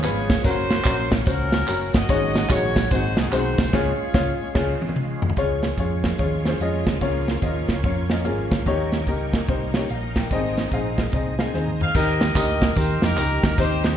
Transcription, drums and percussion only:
0.03 clap, ride, tambourine
0.30 kick, snare, ride, tambourine
0.44 kick, ride, tambourine
0.70 snare, ride, tambourine
0.84 kick, clap, ride, tambourine
1.12 kick, snare, ride, tambourine
1.26 kick, ride, tambourine
1.52 snare, ride, tambourine
1.68 clap, ride, tambourine
1.93 kick, snare, ride, tambourine
2.09 kick, ride, tambourine
2.35 snare, ride, tambourine
2.49 kick, clap, ride, tambourine
2.76 kick, snare, ride, tambourine
2.91 kick, ride, tambourine
3.17 snare, ride, tambourine
3.32 clap, ride, tambourine
3.58 kick, snare, ride, tambourine
3.73 kick, snare, crash
4.14 kick, snare
4.55 kick, snare, crash
4.82 high tom
4.89 high tom
4.96 mid tom
5.22 floor tom
5.30 floor tom
5.37 kick, closed hi-hat
5.63 snare, closed hi-hat
5.77 kick, closed hi-hat
6.04 kick, snare, closed hi-hat
6.18 kick, closed hi-hat
6.45 snare, closed hi-hat
6.61 closed hi-hat
6.87 kick, snare, closed hi-hat
7.01 kick, closed hi-hat
7.28 snare, closed hi-hat
7.42 kick, closed hi-hat
7.69 kick, snare, closed hi-hat
7.83 kick, closed hi-hat
8.10 snare, closed hi-hat
8.25 closed hi-hat
8.51 kick, snare, closed hi-hat
8.66 kick, closed hi-hat
8.92 snare, closed hi-hat
9.07 kick, closed hi-hat
9.33 kick, snare, closed hi-hat
9.47 kick, closed hi-hat
9.74 snare, closed hi-hat
9.89 closed hi-hat
10.16 kick, snare, closed hi-hat
10.31 kick, closed hi-hat
10.57 snare, closed hi-hat
10.72 kick, closed hi-hat
10.98 kick, snare, closed hi-hat
11.12 kick, closed hi-hat
11.39 snare, closed hi-hat
11.54 snare
11.67 mid tom
11.81 floor tom
11.95 kick, crash, tambourine
12.21 snare, ride, tambourine
12.35 kick, clap, ride, tambourine
12.62 kick, snare, ride, tambourine
12.75 kick, ride, tambourine
13.02 snare, ride, tambourine
13.17 clap, ride, tambourine
13.43 kick, snare, ride, tambourine
13.58 kick, ride, tambourine
13.84 snare, ride, tambourine

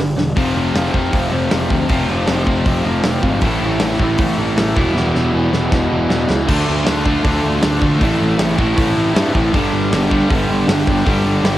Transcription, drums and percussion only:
0.18 snare
0.37 kick, open hi-hat
0.75 snare, open hi-hat
0.94 kick
1.13 kick, open hi-hat
1.51 snare, open hi-hat
1.70 kick
1.89 kick, open hi-hat
2.27 snare, open hi-hat
2.47 kick
2.66 kick, open hi-hat
3.03 snare, open hi-hat
3.23 kick
3.41 kick, open hi-hat
3.80 snare, open hi-hat
4.00 kick
4.18 kick, open hi-hat
4.57 snare, open hi-hat
4.77 kick
4.97 snare
5.15 snare
5.53 snare
5.72 kick, snare
6.10 snare
6.30 snare
6.49 kick, crash
6.86 snare, open hi-hat
7.06 kick
7.24 kick, open hi-hat
7.62 snare, open hi-hat
7.82 kick
8.01 kick, open hi-hat
8.39 snare, open hi-hat
8.59 kick
8.78 kick, open hi-hat
9.16 snare, open hi-hat
9.35 kick
9.54 kick, open hi-hat
9.92 snare, open hi-hat
10.11 kick
10.30 kick, open hi-hat
10.69 snare, open hi-hat
10.87 kick
11.07 kick, open hi-hat
11.45 snare, open hi-hat

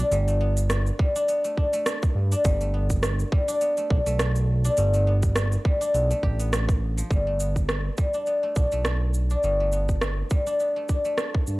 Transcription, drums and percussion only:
0.12 open hi-hat, shaker
0.28 open hi-hat, shaker
0.57 open hi-hat, shaker
0.70 cross-stick, open hi-hat, shaker
0.86 shaker
0.99 kick
1.16 open hi-hat, shaker
1.28 open hi-hat, shaker
1.44 open hi-hat, shaker
1.57 kick
1.73 open hi-hat, shaker
1.86 cross-stick, open hi-hat, shaker
2.03 kick, open hi-hat, shaker
2.32 open hi-hat, shaker
2.45 kick, open hi-hat, shaker
2.61 open hi-hat, shaker
2.90 kick, open hi-hat, shaker
3.03 cross-stick, open hi-hat, shaker
3.19 shaker
3.32 kick
3.48 open hi-hat, shaker
3.61 open hi-hat, shaker
3.77 open hi-hat, shaker
3.90 kick
4.06 open hi-hat, shaker
4.19 cross-stick, open hi-hat, shaker
4.35 open hi-hat, shaker
4.64 open hi-hat, shaker
4.77 open hi-hat, shaker
4.94 open hi-hat, shaker
5.22 kick, open hi-hat, shaker
5.36 cross-stick, open hi-hat, shaker
5.52 open hi-hat, shaker
5.65 kick
5.81 open hi-hat, shaker
5.95 open hi-hat, shaker
6.11 open hi-hat, shaker
6.23 kick
6.40 open hi-hat, shaker
6.53 cross-stick, open hi-hat, shaker
6.69 kick, open hi-hat, shaker
6.98 open hi-hat, shaker
7.11 kick, shaker
7.40 shaker
7.56 kick, shaker
7.69 cross-stick, shaker
7.98 kick, shaker
8.14 shaker
8.26 shaker
8.56 kick, shaker
8.72 shaker
8.85 cross-stick, shaker
9.14 shaker
9.30 shaker
9.43 shaker
9.72 shaker
9.89 kick, shaker
10.01 cross-stick, shaker
10.30 kick, shaker
10.47 shaker
10.60 shaker
10.89 kick, shaker
11.05 shaker
11.18 cross-stick, shaker
11.34 kick
11.47 shaker

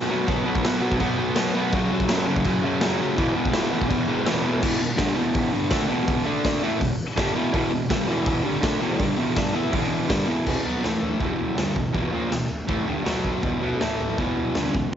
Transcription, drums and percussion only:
0.28 kick, crash
0.55 kick
0.65 snare, crash
0.91 kick
1.00 kick, crash
1.36 snare, crash
1.72 kick, crash
2.00 kick
2.09 snare, crash
2.36 kick
2.44 kick, crash
2.81 snare, crash
3.18 kick, crash
3.46 kick
3.53 snare, crash
3.82 kick
3.91 kick, crash
4.26 snare, crash
4.63 kick, crash
4.98 kick, snare, open hi-hat
5.34 kick, open hi-hat
5.71 kick, snare, open hi-hat
6.08 kick, open hi-hat
6.45 kick, snare, open hi-hat
6.81 kick, open hi-hat
7.17 kick, snare, open hi-hat
7.54 kick, open hi-hat
7.90 kick, snare, open hi-hat
8.26 kick, open hi-hat
8.63 kick, snare, open hi-hat
9.00 kick, open hi-hat
9.36 kick, snare, open hi-hat
9.73 kick, open hi-hat
10.10 kick, snare, open hi-hat
10.47 kick, floor tom, crash
10.66 floor tom
10.84 snare, floor tom
11.03 floor tom
11.21 kick, floor tom
11.40 floor tom
11.58 snare, floor tom
11.76 kick, floor tom
11.94 kick, floor tom
12.14 floor tom
12.32 snare, floor tom
12.51 floor tom
12.69 kick, floor tom
12.88 floor tom
13.06 snare, floor tom
13.24 kick, floor tom
13.43 kick, floor tom
13.62 floor tom
13.81 snare, floor tom
14.00 floor tom
14.18 kick, floor tom
14.37 floor tom
14.55 snare, floor tom
14.74 kick, floor tom

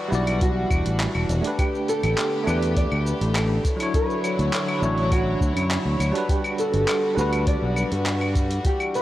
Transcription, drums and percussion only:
0.13 shaker
0.27 open hi-hat, claves, shaker
0.41 kick, open hi-hat, shaker
0.70 kick, claves, shaker
0.86 open hi-hat, shaker
1.00 clap, open hi-hat, shaker
1.15 claves
1.29 open hi-hat, shaker
1.45 open hi-hat, shaker
1.59 kick, open hi-hat, claves, shaker
1.75 shaker
1.88 open hi-hat, shaker
2.03 open hi-hat, claves, shaker
2.18 clap, open hi-hat, shaker
2.47 claves, shaker
2.63 open hi-hat, shaker
2.76 kick, open hi-hat, shaker
2.92 claves
3.07 shaker
3.21 open hi-hat, shaker
3.35 clap, open hi-hat, claves, shaker
3.65 kick, open hi-hat, shaker
3.80 open hi-hat, claves, shaker
3.94 kick, open hi-hat, shaker
4.10 shaker
4.24 open hi-hat, claves, shaker
4.39 open hi-hat, shaker
4.53 clap, open hi-hat, shaker
4.68 claves
4.83 shaker
4.98 open hi-hat, shaker
5.12 kick, open hi-hat, claves, shaker
5.41 kick, shaker
5.57 open hi-hat, claves, shaker
5.71 clap, open hi-hat, shaker
6.00 open hi-hat, claves, shaker
6.15 open hi-hat, shaker
6.29 kick, open hi-hat, shaker
6.44 claves, shaker
6.59 open hi-hat, shaker
6.74 open hi-hat, shaker
6.88 clap, open hi-hat, claves, shaker
7.18 shaker
7.33 open hi-hat, claves, shaker
7.47 kick, open hi-hat, shaker
7.76 claves, shaker
7.91 open hi-hat, shaker
8.06 clap, open hi-hat, shaker
8.21 claves
8.35 kick, open hi-hat, shaker
8.50 open hi-hat, shaker
8.64 kick, open hi-hat, shaker
8.80 claves, shaker
8.94 open hi-hat, shaker

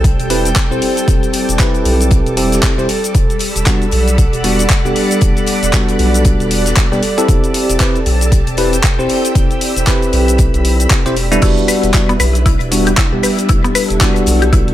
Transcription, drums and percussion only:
0.04 kick, closed hi-hat, shaker
0.20 closed hi-hat, shaker
0.30 closed hi-hat, open hi-hat
0.45 closed hi-hat, shaker
0.56 kick, snare, clap, closed hi-hat, shaker
0.72 shaker
0.82 open hi-hat
0.97 closed hi-hat, shaker
1.08 kick, closed hi-hat, shaker
1.23 closed hi-hat, shaker
1.33 closed hi-hat, open hi-hat
1.49 closed hi-hat, shaker
1.59 kick, snare, clap, closed hi-hat, shaker
1.74 closed hi-hat, shaker
1.85 closed hi-hat, open hi-hat
2.01 closed hi-hat, shaker
2.11 kick, closed hi-hat, shaker
2.26 closed hi-hat, shaker
2.37 closed hi-hat, open hi-hat
2.52 snare, closed hi-hat, shaker
2.62 kick, snare, clap, closed hi-hat, shaker
2.78 snare, shaker
2.89 snare, closed hi-hat, open hi-hat
3.04 closed hi-hat, shaker
3.14 kick, closed hi-hat, shaker
3.30 closed hi-hat, shaker
3.39 closed hi-hat, open hi-hat
3.56 closed hi-hat, shaker
3.66 kick, snare, clap, closed hi-hat, shaker
3.82 closed hi-hat, shaker
3.91 closed hi-hat, open hi-hat
4.08 closed hi-hat, shaker
4.18 kick, closed hi-hat, shaker
4.33 closed hi-hat, shaker
4.44 closed hi-hat, open hi-hat
4.59 closed hi-hat, shaker
4.70 kick, snare, clap, closed hi-hat, shaker
4.86 shaker
4.96 open hi-hat
5.11 closed hi-hat, shaker
5.21 kick, closed hi-hat, shaker
5.37 closed hi-hat, shaker
5.47 closed hi-hat, open hi-hat
5.63 closed hi-hat, shaker
5.73 kick, snare, clap, closed hi-hat, shaker
5.88 closed hi-hat, shaker
5.99 closed hi-hat, open hi-hat
6.14 closed hi-hat, shaker
6.25 kick, closed hi-hat, shaker
6.40 closed hi-hat, shaker
6.51 closed hi-hat, open hi-hat
6.66 snare, closed hi-hat, shaker
6.76 kick, snare, clap, closed hi-hat, shaker
6.92 snare, shaker
7.03 snare, closed hi-hat, open hi-hat
7.18 closed hi-hat, shaker
7.28 kick, closed hi-hat, shaker
7.44 closed hi-hat, shaker
7.54 closed hi-hat, open hi-hat
7.70 closed hi-hat, shaker
7.79 kick, snare, clap, closed hi-hat, shaker
7.95 closed hi-hat, shaker
8.06 closed hi-hat, open hi-hat
8.21 closed hi-hat, shaker
8.32 kick, closed hi-hat, shaker
8.47 closed hi-hat, shaker
8.57 closed hi-hat, open hi-hat
8.73 closed hi-hat, shaker
8.83 kick, snare, clap, closed hi-hat, shaker
9.00 shaker
9.09 open hi-hat
9.25 closed hi-hat, shaker
9.35 kick, closed hi-hat, shaker
9.51 closed hi-hat, shaker
9.61 closed hi-hat, open hi-hat
9.76 closed hi-hat, shaker
9.87 kick, snare, clap, closed hi-hat, shaker
10.02 closed hi-hat, shaker
10.13 closed hi-hat, open hi-hat
10.28 closed hi-hat, shaker
10.38 kick, closed hi-hat, shaker
10.54 closed hi-hat, shaker
10.65 open hi-hat
10.80 closed hi-hat, shaker
10.90 kick, snare, clap, closed hi-hat, shaker
11.06 snare, closed hi-hat, shaker
11.16 snare, closed hi-hat, open hi-hat
11.32 closed hi-hat, shaker
11.42 kick, closed hi-hat, crash, shaker
11.58 closed hi-hat, shaker
11.68 closed hi-hat, open hi-hat, shaker
11.83 closed hi-hat, shaker
11.93 kick, snare, clap, closed hi-hat, shaker
12.09 closed hi-hat, shaker
12.20 closed hi-hat, open hi-hat, shaker
12.35 closed hi-hat, shaker
12.46 kick, closed hi-hat, shaker
12.60 closed hi-hat
12.72 closed hi-hat, open hi-hat, shaker
12.86 closed hi-hat, shaker
12.97 kick, snare, clap, closed hi-hat, shaker
13.23 open hi-hat, shaker
13.38 closed hi-hat, shaker
13.49 kick, closed hi-hat, shaker
13.65 closed hi-hat, shaker
13.75 closed hi-hat, open hi-hat, shaker
13.90 closed hi-hat, shaker
14.01 kick, snare, clap, closed hi-hat, shaker
14.16 closed hi-hat, shaker
14.26 closed hi-hat, open hi-hat, shaker
14.42 closed hi-hat, shaker
14.53 kick, closed hi-hat, shaker
14.68 closed hi-hat

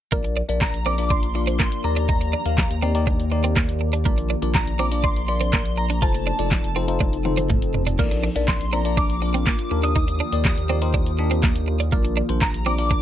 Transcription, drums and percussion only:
0.12 kick
0.24 closed hi-hat
0.49 closed hi-hat
0.61 kick, snare, clap
0.74 closed hi-hat
0.98 closed hi-hat
1.10 kick
1.23 closed hi-hat
1.47 closed hi-hat
1.60 kick, snare, clap
1.72 closed hi-hat
1.97 closed hi-hat
2.09 kick
2.21 closed hi-hat
2.46 closed hi-hat
2.58 kick, snare, clap
2.71 closed hi-hat
2.95 closed hi-hat
3.07 kick
3.20 closed hi-hat
3.44 closed hi-hat
3.57 kick, snare, clap
3.69 closed hi-hat
3.93 closed hi-hat
4.06 kick
4.18 closed hi-hat
4.42 closed hi-hat
4.55 kick, snare, clap
4.67 closed hi-hat
4.92 closed hi-hat
5.04 kick
5.16 closed hi-hat
5.41 closed hi-hat
5.53 kick, snare, clap
5.65 closed hi-hat
5.90 closed hi-hat
6.02 kick
6.15 closed hi-hat
6.39 closed hi-hat
6.51 kick, snare, clap
6.64 closed hi-hat
6.88 closed hi-hat
7.00 kick, high tom
7.13 closed hi-hat
7.25 mid tom
7.38 closed hi-hat, mid tom
7.50 kick, mid tom
7.62 closed hi-hat
7.74 floor tom
7.87 closed hi-hat, floor tom
7.99 kick, crash
8.11 closed hi-hat
8.36 closed hi-hat
8.48 kick, snare, clap
8.61 closed hi-hat
8.85 closed hi-hat
8.97 kick
9.10 closed hi-hat
9.34 closed hi-hat
9.47 kick, snare, clap
9.59 closed hi-hat
9.84 closed hi-hat
9.96 kick
10.08 closed hi-hat
10.32 closed hi-hat
10.45 kick, snare, clap
10.58 closed hi-hat
10.82 closed hi-hat
10.94 kick
11.06 closed hi-hat
11.31 closed hi-hat
11.43 kick, snare, clap
11.56 closed hi-hat
11.80 closed hi-hat
11.92 kick
12.05 closed hi-hat
12.29 closed hi-hat
12.42 kick, snare, clap
12.54 closed hi-hat
12.78 closed hi-hat
12.91 kick

